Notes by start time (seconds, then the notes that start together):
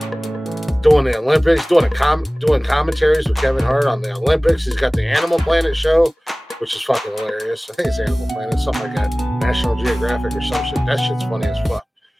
Already playing: A2 C#3 E3 A3
0.01 closed hi-hat
0.12 cross-stick
0.23 A3, closed hi-hat
0.46 E3, closed hi-hat
0.52 closed hi-hat
0.57 closed hi-hat
0.63 closed hi-hat
0.68 B1, kick, closed hi-hat
0.91 B1, kick, closed hi-hat
1.13 cross-stick, closed hi-hat
1.35 B1, kick, closed hi-hat
1.58 clap, closed hi-hat
1.63 closed hi-hat
1.69 closed hi-hat
1.75 closed hi-hat
1.80 B1, kick, closed hi-hat
1.92 cross-stick
2.03 closed hi-hat
2.25 B2, closed hi-hat
2.47 B1, kick, closed hi-hat
2.70 closed hi-hat
2.92 cross-stick, closed hi-hat
3.15 closed hi-hat
3.26 B1, kick
3.37 clap, closed hi-hat
3.59 B2, kick, closed hi-hat
3.71 cross-stick
3.82 closed hi-hat
4.04 closed hi-hat
4.15 closed hi-hat
4.27 A1, kick, closed hi-hat
4.49 A1, kick, closed hi-hat
4.71 cross-stick, closed hi-hat
4.94 A2, kick, closed hi-hat
5.16 clap, closed hi-hat
5.22 closed hi-hat
5.27 closed hi-hat
5.33 closed hi-hat
5.38 A1, kick, closed hi-hat
5.50 cross-stick
5.61 closed hi-hat
5.83 closed hi-hat
6.06 closed hi-hat
6.28 clap, closed hi-hat
6.50 cross-stick, closed hi-hat
6.73 closed hi-hat
6.95 clap, closed hi-hat
7.18 closed hi-hat
7.29 cross-stick
7.40 closed hi-hat
7.62 closed hi-hat
7.68 closed hi-hat
7.74 closed hi-hat
7.79 closed hi-hat
7.84 B1 B2 E5, kick, closed hi-hat
8.07 B1 B2, kick, open hi-hat
8.29 B2 F#5, closed hi-hat
8.52 B1 D3, kick, closed hi-hat
8.74 B2, clap, closed hi-hat
8.97 B1 G#5, kick, closed hi-hat
9.04 closed hi-hat
9.12 closed hi-hat
9.19 B3 A5, closed hi-hat
9.30 B2
9.41 B1 F#3 B5, kick, closed hi-hat
9.64 B1 B2 A5, kick, closed hi-hat
9.86 B2, clap, open hi-hat
10.09 B2 G#5, closed hi-hat
10.31 D3, closed hi-hat
10.53 B2 F#5, clap, closed hi-hat
10.76 B2 G#5, kick, closed hi-hat
10.98 B3 F#5, closed hi-hat
11.20 F#3, closed hi-hat
11.42 A1 A2 E5, kick, closed hi-hat
11.65 A1 A2, kick, open hi-hat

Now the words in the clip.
doing the Olympics, doing a com doing commentaries with Kevin Hart on the Olympics. He's got the Animal Planet show, which is fucking hilarious. I think it's Animal Planet, something like that. National Geographic or some shit. That shit's funny as fuck.